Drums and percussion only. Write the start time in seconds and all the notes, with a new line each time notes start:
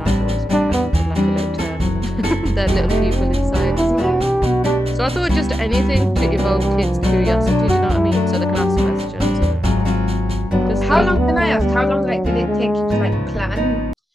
0.06 kick, cross-stick, snare
0.28 snare
0.49 snare
0.71 kick, cross-stick, snare
0.93 kick, snare
1.15 snare
1.37 snare
1.58 kick, cross-stick, snare
1.80 kick, snare
2.02 snare
2.23 cross-stick, snare
2.45 kick, snare
2.67 kick, cross-stick, snare
2.89 snare
3.11 snare
3.32 kick, snare
3.54 kick, cross-stick, snare
3.76 snare
3.98 snare
4.20 kick, cross-stick, snare
4.42 kick, snare
4.64 snare
4.85 snare
5.07 kick, cross-stick, snare
5.29 kick, snare
5.51 snare
5.73 cross-stick, snare
5.94 kick, snare
6.16 kick, cross-stick, snare
6.38 snare
6.60 snare
6.81 kick, snare
7.03 kick, cross-stick, snare
7.24 snare
7.46 snare
7.68 kick, cross-stick, snare
7.89 kick, snare
8.11 snare
8.33 snare
8.55 kick, cross-stick, snare
8.77 kick, snare
8.98 snare
9.20 cross-stick, snare
9.42 kick, snare
9.64 kick, cross-stick, snare
9.86 snare
10.07 snare
10.29 kick, snare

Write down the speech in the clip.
I thought was incredible, like a little terminal. there are little people inside as well. Yeah. So I thought just anything to evoke kids' curiosity. Do you know what I mean? So they can ask questions and does how long can I ask? How long like did it take you to like plan?